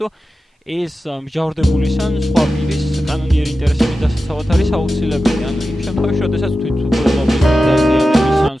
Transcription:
1.61 2.32 C2 medium
1.61 4.47 G3 medium
1.61 4.48 C4 medium
1.61 4.49 D4 medium
1.61 kick medium
1.61 closed hi-hat medium
1.65 4.49 D#4 medium
1.65 4.50 A#4 medium
1.85 closed hi-hat soft
2.00 closed hi-hat medium
2.22 closed hi-hat soft
2.36 3.04 D2 medium
2.36 snare medium
2.36 closed hi-hat medium
2.71 closed hi-hat medium
2.94 closed hi-hat medium
3.07 3.77 C2 medium
3.07 closed hi-hat medium
3.30 kick medium
3.30 closed hi-hat soft
3.45 closed hi-hat medium
3.66 kick medium
3.66 closed hi-hat medium
3.79 4.15 A#1 medium
3.79 snare medium
3.79 closed hi-hat medium
4.02 kick medium
4.16 4.51 G1 medium
4.16 closed hi-hat medium
4.39 closed hi-hat soft
4.49 5.21 F#1 medium
4.49 5.93 F#3 medium
4.49 5.93 A#3 medium
4.49 5.94 D#4 medium
4.49 kick loud
4.49 closed hi-hat medium
4.54 5.95 E4 medium
4.54 4.62 G4 medium
4.61 5.98 G#4 medium
4.88 closed hi-hat medium
5.11 closed hi-hat soft
5.25 5.94 G#1 medium
5.25 snare medium
5.25 closed hi-hat medium
5.47 closed hi-hat soft
5.60 closed hi-hat medium
5.83 closed hi-hat medium
5.94 6.52 G1 medium
5.94 7.37 G3 medium
5.94 7.38 B3 medium
5.94 7.39 D4 medium
5.98 7.39 F4 medium
5.98 7.40 G#4 medium
6.55 muted fingered electric bass stroke soft
6.70 7.04 B1 medium
6.92 snare medium
7.06 7.40 C#2 medium
7.06 snare medium
7.28 snare medium
7.40 7.97 C2 loud
7.40 8.16 C3 medium
7.40 8.48 A#3 medium
7.40 8.48 C4 medium
7.40 8.48 D#4 medium
7.40 8.48 G4 medium
7.40 8.48 D5 medium
7.40 kick loud
7.40 crash medium
7.40 shaker medium
7.44 8.18 D#4 medium
7.63 high conga soft
7.63 shaker soft
7.77 closed hi-hat medium
7.77 high conga soft
7.77 shaker soft
8.00 closed hi-hat medium
8.00 shaker soft
8.13 8.48 D2 medium
8.13 8.46 D#3 medium
8.13 8.48 G4 medium
8.13 snare loud
8.13 closed hi-hat medium
8.13 shaker medium
8.36 shaker soft
8.45 8.48 F3 medium

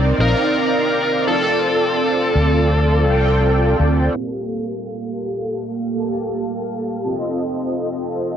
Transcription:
0.00 0.11 C2 loud
0.00 0.14 C4 medium
0.00 0.14 D#4 medium
0.00 0.15 A#4 medium
0.00 0.15 D5 loud
0.18 0.33 A#1 medium
0.18 1.23 C4 medium
0.18 1.23 D#4 medium
0.18 1.24 A#4 medium
0.18 1.24 A#4 loud
0.18 1.24 F5 medium
1.26 3.03 C4 medium
1.26 3.04 F4 medium
1.26 3.77 A4 medium
1.26 3.04 A4 medium
1.26 3.05 D5 loud
2.35 3.08 D2 loud
3.06 3.73 C2 loud
3.06 4.12 C4 medium
3.06 4.12 F4 medium
3.06 4.13 A4 medium
3.06 4.13 G5 medium
3.80 4.07 D2 loud
4.14 5.92 A#3 medium
4.14 5.93 G4 medium
5.95 7.01 A#3 medium
5.95 7.01 G4 medium
5.95 7.01 A4 medium
5.95 7.02 A5 medium
7.04 8.37 C4 medium
7.04 8.37 F4 medium
7.04 8.37 A4 medium
7.04 8.37 D#5 medium

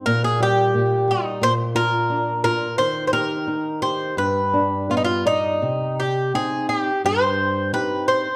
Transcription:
0.06 0.73 A#2 medium
0.06 0.22 A#4 medium
0.24 0.41 G#4 medium
0.40 0.74 G3 medium
0.40 1.12 G4 medium
0.74 1.07 A#2 medium
1.08 1.41 G3 medium
1.08 1.44 D#4 medium
1.42 2.74 A#2 medium
1.42 1.52 C5 loud
1.75 2.09 F4 medium
1.75 2.43 A#4 loud
2.10 2.43 D4 medium
2.44 2.78 F4 medium
2.44 2.78 A#4 medium
2.78 4.14 D#3 medium
2.78 3.04 C5 medium
3.07 3.13 C5 medium
3.13 3.46 G4 medium
3.13 3.82 A#4 medium
3.47 3.81 D#4 medium
3.82 4.16 G4 soft
3.82 4.15 C5 medium
4.17 5.58 G2 medium
4.17 5.22 B4 medium
4.54 4.88 D4 medium
4.90 5.25 B3 soft
4.90 4.96 F4 medium
4.97 5.04 D#4 medium
5.04 5.26 F4 medium
5.26 6.01 D#4 medium
5.26 5.61 D5 soft
5.62 6.31 C3 medium
6.00 6.32 G4 medium
6.34 6.90 C4 soft
6.34 6.90 D#4 soft
6.34 6.67 G#4 medium
6.34 6.90 G5 soft
6.69 7.01 G4 medium
7.04 7.71 G2 medium
7.04 7.73 C5 medium
7.73 8.27 C4 soft
7.73 8.27 D#4 soft
7.73 8.27 G4 soft
7.73 8.08 B4 medium
8.08 8.36 C5 medium

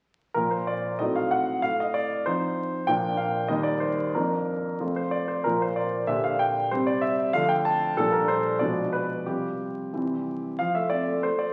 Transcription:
0.34 0.97 A#2 soft
0.34 0.95 F3 soft
0.34 0.96 A#3 soft
0.34 0.95 F4 soft
0.34 0.51 A#4 medium
0.51 0.67 C5 medium
0.67 0.99 D5 medium
0.99 1.60 A2 soft
0.99 1.58 F#3 soft
0.99 1.58 C4 soft
0.99 1.59 D#4 soft
0.99 1.15 D#5 medium
1.16 1.31 F5 medium
1.31 1.62 F#5 medium
1.62 2.23 A2 soft
1.62 1.78 F5 medium
1.80 1.94 D#5 medium
1.94 2.25 D5 medium
2.26 2.84 F3 soft
2.26 2.84 C4 soft
2.26 2.84 D#4 soft
2.26 2.87 C5 medium
2.87 3.48 A#2 soft
2.87 3.46 F3 soft
2.87 3.46 A#3 soft
2.87 3.46 D4 soft
2.87 3.18 G5 medium
3.17 3.49 F5 medium
3.48 4.12 D#2 soft
3.48 4.10 G3 soft
3.48 4.10 A#3 soft
3.48 4.10 D#4 soft
3.48 3.65 D#5 medium
3.63 3.80 D5 medium
3.80 4.13 C5 medium
4.15 4.78 F2 soft
4.15 4.75 F3 soft
4.15 4.76 A#3 soft
4.15 4.76 D4 soft
4.15 4.79 A#4 medium
4.80 5.43 F2 soft
4.80 5.41 F3 soft
4.80 5.41 A3 soft
4.80 5.41 F4 soft
4.96 5.12 C5 medium
5.11 5.28 D5 medium
5.28 5.44 C5 medium
5.44 6.06 A#2 soft
5.44 6.05 F3 soft
5.44 6.05 A#3 soft
5.44 6.05 F4 soft
5.44 5.60 A#4 medium
5.62 5.77 C5 medium
5.76 6.08 D5 medium
6.07 6.68 A#2 soft
6.07 6.66 D3 soft
6.07 6.67 D4 soft
6.07 6.67 G4 soft
6.07 6.23 E5 medium
6.24 6.39 F5 medium
6.39 6.71 G5 medium
6.71 7.32 C3 soft
6.71 7.30 G3 soft
6.71 7.30 C4 soft
6.71 7.31 G4 soft
6.71 6.87 C5 medium
6.87 7.02 D5 medium
7.01 7.33 E5 medium
7.33 7.95 D3 medium
7.33 7.92 F3 soft
7.33 7.93 A3 soft
7.33 7.93 D4 soft
7.33 7.49 F5 medium
7.49 7.65 G5 medium
7.65 7.96 A5 medium
7.97 8.58 A#2 soft
7.97 8.56 F3 soft
7.97 8.57 G3 soft
7.97 8.57 D4 soft
7.97 8.12 A4 medium
8.12 8.28 A#4 medium
8.28 8.60 C5 medium
8.59 9.24 B2 soft
8.59 9.22 F3 soft
8.59 9.22 G#3 soft
8.59 9.22 D4 soft
8.59 8.92 D5 medium
8.93 9.26 B4 medium
9.26 9.91 C3 soft
9.26 9.89 F3 soft
9.26 9.89 G3 soft
9.26 9.90 C4 soft
9.26 10.26 G4 soft
9.94 10.57 C3 soft
9.94 10.55 E3 soft
9.94 10.55 G3 soft
9.94 10.56 C4 soft
10.59 11.21 F3 soft
10.59 10.75 F5 medium
10.75 11.00 A3 soft
10.75 10.91 E5 medium
10.90 11.16 C4 soft
10.90 11.22 D5 medium
11.07 11.22 A3 soft
11.23 11.38 A3 soft
11.23 11.39 C5 medium
11.39 11.53 A3 soft
11.39 11.53 D5 medium

